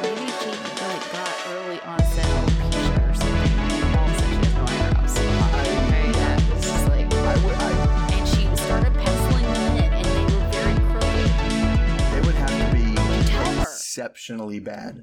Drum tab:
CC |----------------|x---------------|----------------|----------------|
HH |--o---o---o-----|--o---o---o---o-|--o---o---o---o-|--o---o---o---o-|
SD |oooooooooooo----|----o-------o---|-o--o-------o---|----o-------o---|
BD |----------------|o---o---o---o---|o-o-o---o---o---|o---o---o---o---|

CC |----------------|----------------|----------------|
HH |--o---o---o---o-|--o---o---o---o-|--o---o---o---o-|
SD |-o--o-------o---|----o-------o---|-o--o-------o---|
BD |o-o-o---o---o---|o---o---o---o---|o-o-o---o---o---|